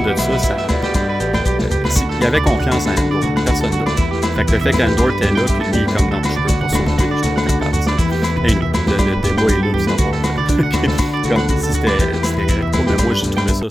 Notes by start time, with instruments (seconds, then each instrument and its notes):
Already playing: fingered electric bass E2, tenor saxophone B2, steel-string acoustic guitar E3 G3 G4 B4 E5, tonewheel organ E4 G4 B4, flute F#5
0.07 clean electric guitar G4
0.17 fingered electric bass B1, tenor saxophone B2, clean electric guitar E4, steel-string acoustic guitar G4, flute E5, snare, low agogo, maracas
0.31 clean electric guitar B4, snare
0.43 clean electric guitar E4, steel-string acoustic guitar B4, kick, maracas
0.57 clean electric guitar E5, snare
0.68 tenor saxophone B2, clean electric guitar E4, steel-string acoustic guitar G4, flute D5, snare, high conga, low conga, low agogo, maracas
0.82 clean electric guitar G4, snare, high conga
0.92 fingered electric bass G2, steel-string acoustic guitar G3, clean electric guitar G4, kick, snare, low agogo, maracas
0.96 tonewheel organ A4
1.09 clean electric guitar B4
1.20 fingered electric bass A1, clean electric guitar G4, steel-string acoustic guitar B4, maracas
1.33 clean electric guitar G5, snare, low conga, low agogo
1.44 fingered electric bass B1, clean electric guitar G4, steel-string acoustic guitar B4, kick, maracas
1.59 snare, high conga
1.70 fingered electric bass C#2, clean electric guitar G4, steel-string acoustic guitar B4, low conga, maracas
1.84 clean electric guitar B4, snare, high conga, low agogo
1.95 fingered electric bass D2, tonewheel organ D4 F#4 A4, clean electric guitar F#4, steel-string acoustic guitar A4, muted steel-string acoustic guitar stroke, kick, snare, maracas
2.09 clean electric guitar A4, snare
2.20 muted clean electric guitar stroke, snare, low agogo, maracas
2.34 clean electric guitar D5, high conga
2.46 clean electric guitar F#4, steel-string acoustic guitar D5, kick, snare, maracas
2.59 clean electric guitar F#5, high conga
2.71 steel-string acoustic guitar D4 A4, clean electric guitar F#4, snare, low conga, low agogo, maracas
2.85 clean electric guitar A4, snare
2.96 fingered electric bass D3, clean electric guitar F#4, muted steel-string acoustic guitar stroke, kick, snare, low agogo, maracas
3.11 clean electric guitar D5
3.21 fingered electric bass D2, steel-string acoustic guitar A2 A4, clean electric guitar F#4, high conga, maracas
3.36 clean electric guitar F#5, snare, low agogo
3.46 clean electric guitar F#4, steel-string acoustic guitar F#4, kick, maracas
3.61 clean electric guitar A4, snare
3.72 clean electric guitar F#4, steel-string acoustic guitar A4, low conga, maracas
3.86 clean electric guitar D5, snare, low agogo
3.96 fingered electric bass E2, steel-string acoustic guitar E3 B4, tonewheel organ B3 E4 G4, clean electric guitar E4, kick, snare, maracas
4.11 clean electric guitar G4, snare
4.22 clean electric guitar E4, snare, low agogo, maracas
4.36 clean electric guitar B4, high conga
4.48 clean electric guitar E4, steel-string acoustic guitar E5, kick, snare, maracas
4.61 clean electric guitar E5, high conga
4.72 steel-string acoustic guitar G3 B4, clean electric guitar E4, snare, low conga, low agogo, maracas
4.86 clean electric guitar G4, snare, high conga
4.97 fingered electric bass G2, steel-string acoustic guitar G3 D5, tonewheel organ A3 B3, clean electric guitar G4, kick, snare, low agogo, maracas
5.10 clean electric guitar B4
5.22 fingered electric bass G2, clean electric guitar G4, snare, high conga, maracas
5.35 clean electric guitar G5, snare, low agogo
5.47 clean electric guitar G4, steel-string acoustic guitar E5, kick, maracas
5.60 clean electric guitar A4, snare
5.73 clean electric guitar G4, steel-string acoustic guitar G4 D5, low conga, maracas
5.85 muted clean electric guitar stroke, snare, low agogo
5.97 fingered electric bass D2, steel-string acoustic guitar D3 A4, tonewheel organ D4 F#4, clean electric guitar F#4, kick, maracas
6.11 clean electric guitar A4
6.23 clean electric guitar F#4, snare, low agogo, maracas
6.36 clean electric guitar D5, high conga
6.47 clean electric guitar F#4, steel-string acoustic guitar D5, kick, snare, maracas
6.61 clean electric guitar F#5, high conga
6.72 steel-string acoustic guitar D4 A4, clean electric guitar F#4, snare, low conga, low agogo, maracas
6.86 clean electric guitar A4, snare, high conga
6.98 fingered electric bass D3, clean electric guitar F#4, steel-string acoustic guitar F#4, kick, snare, low agogo, maracas
7.11 clean electric guitar D5
7.23 fingered electric bass D2, steel-string acoustic guitar A2 A4, clean electric guitar F#4, snare, high conga, maracas
7.36 clean electric guitar F#5, snare, low agogo
7.47 steel-string acoustic guitar C#3, clean electric guitar F#4, kick, maracas
7.61 clean electric guitar A4, snare
7.73 clean electric guitar F#4, muted steel-string acoustic guitar stroke, low conga, maracas
7.86 clean electric guitar D5, snare, low agogo
7.98 fingered electric bass E2, steel-string acoustic guitar E3 B4, tonewheel organ B3 E4 G4, clean electric guitar E4, kick, snare, maracas
8.11 clean electric guitar G4, snare
8.22 clean electric guitar E4, snare, low agogo, maracas
8.36 clean electric guitar B4, high conga
8.48 steel-string acoustic guitar E3, clean electric guitar E4, kick, snare, maracas
8.62 clean electric guitar E5, high conga
8.73 steel-string acoustic guitar F#3, clean electric guitar E4, snare, low conga, low agogo, maracas
8.87 clean electric guitar G4, snare, high conga
8.98 fingered electric bass G2, steel-string acoustic guitar G3 D5, tonewheel organ A3, clean electric guitar G4, kick, snare, low agogo, maracas
9.13 clean electric guitar B4
9.23 fingered electric bass G2, clean electric guitar G4, snare, high conga, maracas
9.37 clean electric guitar G5, snare, low agogo
9.48 steel-string acoustic guitar F#3, clean electric guitar G4, kick, maracas
9.63 clean electric guitar A4
9.74 steel-string acoustic guitar E3, clean electric guitar G4, low conga
9.87 clean electric guitar B4, snare, low agogo
9.97 fingered electric bass D2, steel-string acoustic guitar D3 A4, tonewheel organ A3 D4 F#4, clean electric guitar F#4, kick, snare, maracas
10.12 clean electric guitar A4, snare
10.24 clean electric guitar F#4, snare, low agogo, maracas
10.37 clean electric guitar D5, high conga
10.49 clean electric guitar D4, steel-string acoustic guitar D5, kick, maracas
10.61 clean electric guitar F#5, high conga
10.73 steel-string acoustic guitar D4 A4, clean electric guitar F#4, snare, low conga, low agogo, maracas
10.86 clean electric guitar A4, snare, high conga
10.98 fingered electric bass D3, clean electric guitar F#4, steel-string acoustic guitar F#4, kick, snare, low agogo, maracas
11.14 clean electric guitar D5
11.23 fingered electric bass D2, steel-string acoustic guitar A2 A4, clean electric guitar F#4, snare, high conga, maracas
11.36 clean electric guitar F#5, snare, low agogo
11.49 steel-string acoustic guitar C#3, clean electric guitar F#4, kick, maracas
11.63 clean electric guitar A4
11.73 steel-string acoustic guitar D3, clean electric guitar F#4, low conga, maracas
11.87 clean electric guitar D5, snare, low agogo
11.98 fingered electric bass E2, steel-string acoustic guitar E3 G3 G4 B4 E5, tonewheel organ B3 E4 G4, clean electric guitar G4, kick, snare, maracas
12.12 clean electric guitar G4, snare
12.23 clean electric guitar E4, snare, low agogo, maracas
12.37 clean electric guitar B4, high conga
12.48 clean electric guitar E4, steel-string acoustic guitar E5, kick, snare, maracas
12.62 clean electric guitar E5, high conga
12.73 steel-string acoustic guitar G3 B4, clean electric guitar E4, snare, low conga, low agogo, maracas
12.87 clean electric guitar G4, snare, high conga
12.98 fingered electric bass G2, steel-string acoustic guitar G3 D5, clean electric guitar G4, tonewheel organ A4, kick, snare, low agogo, maracas
13.11 clean electric guitar B4
13.22 fingered electric bass G2, snare, high conga, maracas
13.37 clean electric guitar G5, snare, low agogo
13.48 steel-string acoustic guitar E5, kick, maracas